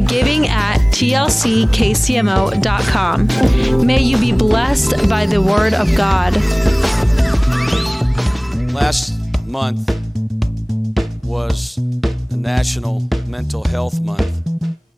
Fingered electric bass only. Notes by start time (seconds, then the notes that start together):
Already playing: B2
0.22 B1
0.48 A1
1.01 A2
1.28 A1
1.55 A2
1.70 A2
1.82 A1
2.09 A2
2.36 A1
2.63 B1
3.16 B2
3.43 B1
3.70 B2
3.86 B2
3.97 B1
4.24 B2
4.51 B1
4.78 D2
5.04 E2
5.31 E3
5.58 E2
5.85 E3
6.00 E3
6.12 E2
6.39 E3
6.66 E2
6.94 A1
7.19 B1
7.47 B2
7.73 B1
8.01 B2
8.15 B2
8.26 B1
8.54 B2
8.81 B1
9.08 A1
9.61 A2
9.88 A1
10.15 A2
10.30 A2
10.42 A1
10.69 A2
10.97 A1
11.23 B1
11.77 B2
12.03 B1
12.31 B2
12.46 B2
12.57 B1
12.84 B2
13.12 B1
13.38 D2
13.65 E2
13.93 E3
14.19 E2
14.46 E3
14.61 E3